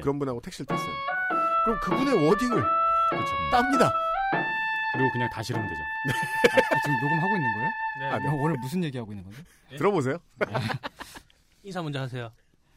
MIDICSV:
0, 0, Header, 1, 3, 480
1, 0, Start_track
1, 0, Tempo, 402145
1, 826, Time_signature, 6, 3, 24, 8
1, 13325, End_track
2, 0, Start_track
2, 0, Title_t, "Shawm"
2, 0, Program_c, 0, 111
2, 838, Note_on_c, 0, 73, 79
2, 1299, Note_on_c, 0, 78, 68
2, 1316, Note_off_c, 0, 73, 0
2, 1558, Note_on_c, 0, 76, 78
2, 1576, Note_off_c, 0, 78, 0
2, 1777, Note_off_c, 0, 76, 0
2, 1784, Note_on_c, 0, 76, 79
2, 2011, Note_off_c, 0, 76, 0
2, 2036, Note_on_c, 0, 74, 68
2, 2258, Note_off_c, 0, 74, 0
2, 2270, Note_on_c, 0, 73, 81
2, 2488, Note_off_c, 0, 73, 0
2, 2495, Note_on_c, 0, 73, 72
2, 2728, Note_off_c, 0, 73, 0
2, 2749, Note_on_c, 0, 74, 71
2, 2976, Note_off_c, 0, 74, 0
2, 2981, Note_on_c, 0, 76, 78
2, 3063, Note_on_c, 0, 74, 72
2, 3081, Note_off_c, 0, 76, 0
2, 3141, Note_on_c, 0, 76, 81
2, 3159, Note_off_c, 0, 74, 0
2, 3717, Note_on_c, 0, 73, 86
2, 3735, Note_off_c, 0, 76, 0
2, 4222, Note_on_c, 0, 78, 83
2, 4240, Note_off_c, 0, 73, 0
2, 4441, Note_off_c, 0, 78, 0
2, 4448, Note_on_c, 0, 76, 86
2, 4668, Note_off_c, 0, 76, 0
2, 4695, Note_on_c, 0, 76, 79
2, 4955, Note_on_c, 0, 79, 80
2, 4973, Note_off_c, 0, 76, 0
2, 5175, Note_on_c, 0, 81, 94
2, 5193, Note_off_c, 0, 79, 0
2, 6370, Note_off_c, 0, 81, 0
2, 6613, Note_on_c, 0, 81, 86
2, 10390, Note_off_c, 0, 81, 0
2, 13325, End_track
3, 0, Start_track
3, 0, Title_t, "Frame drum"
3, 832, Note_on_c, 9, 64, 76
3, 951, Note_off_c, 9, 64, 0
3, 1085, Note_on_c, 9, 64, 25
3, 1204, Note_off_c, 9, 64, 0
3, 1318, Note_on_c, 9, 64, 28
3, 1437, Note_off_c, 9, 64, 0
3, 1553, Note_on_c, 9, 64, 60
3, 1673, Note_off_c, 9, 64, 0
3, 2282, Note_on_c, 9, 64, 84
3, 2402, Note_off_c, 9, 64, 0
3, 2524, Note_on_c, 9, 64, 25
3, 2643, Note_off_c, 9, 64, 0
3, 2771, Note_on_c, 9, 64, 26
3, 2891, Note_off_c, 9, 64, 0
3, 3008, Note_on_c, 9, 64, 63
3, 3127, Note_off_c, 9, 64, 0
3, 3722, Note_on_c, 9, 64, 71
3, 3842, Note_off_c, 9, 64, 0
3, 3963, Note_on_c, 9, 64, 26
3, 4083, Note_off_c, 9, 64, 0
3, 4205, Note_on_c, 9, 64, 26
3, 4325, Note_off_c, 9, 64, 0
3, 4451, Note_on_c, 9, 64, 60
3, 4571, Note_off_c, 9, 64, 0
3, 5160, Note_on_c, 9, 64, 84
3, 5279, Note_off_c, 9, 64, 0
3, 5653, Note_on_c, 9, 64, 27
3, 5772, Note_off_c, 9, 64, 0
3, 5893, Note_on_c, 9, 64, 58
3, 6012, Note_off_c, 9, 64, 0
3, 6366, Note_on_c, 9, 64, 22
3, 6485, Note_off_c, 9, 64, 0
3, 6603, Note_on_c, 9, 64, 70
3, 6722, Note_off_c, 9, 64, 0
3, 13325, End_track
0, 0, End_of_file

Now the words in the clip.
그런 분하고 택시를 탔어요. 그럼 그분의 워딩을 그렇죠. 땁니다. 그리고 그냥 다 실으면 되죠. 아, 지금 녹음하고 있는 거예요? 네. 아, 오늘 무슨 얘기하고 있는 건데? 들어보세요. 인사 먼저 하세요.